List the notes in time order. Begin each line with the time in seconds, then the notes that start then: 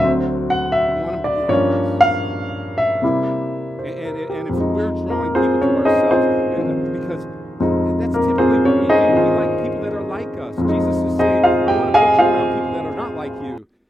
Already playing: D2 D3
0.00 F#3 E5
0.04 C4
0.50 F#5
0.72 E5
1.24 D5
1.49 G2 F3 A#3 C#5
1.53 C#4
2.01 F5
2.78 E5
3.02 C3 G3 A#3 E4
3.79 C5
4.05 A#4
4.30 G4
4.49 F2 F3
4.57 G#3 D#4
5.10 A#3 A#4
5.35 C4 F4 G#4 C5
5.61 C#4 C#5
5.85 D#4 G#4 C5 D#5
6.11 C4 F4 G#4 C5
6.58 D#3 F3 C4
7.60 F2 F3 G#3 D#4
8.14 A#3 A#4
8.38 C4 F4 G#4 C5
8.65 C#4 C#5
8.89 D#4 G#4 C5 D#5
9.09 D#3 C4 F4
9.17 C4 F4 G#4 C5
10.58 F2 F3
10.64 G#3
10.69 D#4
11.19 D#4 G#4 C5 D#5
11.44 F4 G#4 C5 F5
11.68 G4 G5
11.94 G#4 D#5 F5 G#5
12.19 F4 G#4 C5 F5